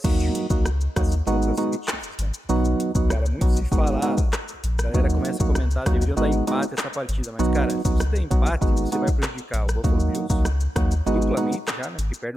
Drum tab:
CC |x---------------|----------------|----------------|----------------|
HH |--x---x---x---x-|--x---x---x---x-|--x---x---x---x-|--x---x---x---x-|
SH |xxxxxxxxxxxxxxxx|xxxxxxxxxxxxxxxx|xxxxxxxxxxxxxxxx|xxxxxxxxxxxxxxxx|
CP |------------x---|------------x---|------------x---|------------x---|
SD |----r-r-----r---|----r-------r--r|----r-r-----r---|----r-------r--r|
BD |o--o--o---------|---o--o-o--o----|o--o--o---------|---o--o-o--o----|

CC |----------------|
HH |--x---x---x---x-|
SH |xxxxxxxxxxxxxxxx|
CP |------------x---|
SD |----r-r-----r---|
BD |o--o--o---------|